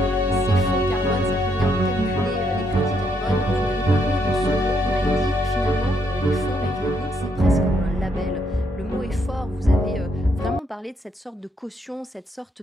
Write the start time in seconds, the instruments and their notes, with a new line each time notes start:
Already playing: synth drone F#1, violin section F#4 C#5, celesta A4 F5
0.13 celesta F#5
0.29 cello section F#2, viola section A3
0.47 double bass section F#1, cello section F#2, viola section C#3
0.66 cello section F#2, viola section F#3
1.03 cello section F#2, viola section C#3
1.21 double bass section F#1, cello section F#2, viola section F#3
1.59 double bass section F#1, cello section F#2, viola section C#3
1.79 cello section F#2, viola section F#3
1.97 double bass section F#1, cello section F#2, viola section A3
2.15 cello section F#2, viola section C#3
2.35 celesta F5
2.53 cello section F#2, viola section A3
2.72 double bass section F#1, synth drone F#1, cello section F#2, viola section D3, violin section F#4 D5
2.91 cello section F#2, viola section F#3
3.28 cello section F#2, viola section D3
3.47 double bass section F#1, cello section F#2, viola section F#3, celesta B4
3.86 double bass section F#1, cello section F#2, viola section D3
4.05 cello section F#2, viola section F#3
4.25 double bass section F#1, cello section F#2, viola section B3
4.44 cello section F#2, viola section D3
4.84 cello section F#2, viola section B3
5.03 double bass section F#1, cello section F#2, viola section D3
5.24 cello section F#2, viola section F#3
5.64 cello section F#2, viola section D3
5.83 double bass section F#1, cello section F#2, viola section F#3
6.22 double bass section F#1, cello section F#2, viola section D3
6.43 cello section F#2, viola section F#3
6.62 double bass section F#1, cello section F#2, viola section B3
6.82 cello section F#2, viola section D3
7.20 cello section F#2, viola section B3
7.38 synth drone F#1, double bass section F#1, trombone section F#2 F#3, cello section F#2, french horn section G#3 C#4, taiko, impact
7.97 taiko
8.15 viola section G#3, violin section F#4 C#5
8.20 celesta C#4 C#5
8.54 taiko
8.92 viola section G#3, violin section F#4 C#5
9.10 taiko
9.67 double bass section F#1, trombone section F#2 F#3, cello section F#2, french horn section G#3 C#4, taiko
10.24 taiko
10.42 viola section G#3, celesta F4 F5, violin section F#4 C#5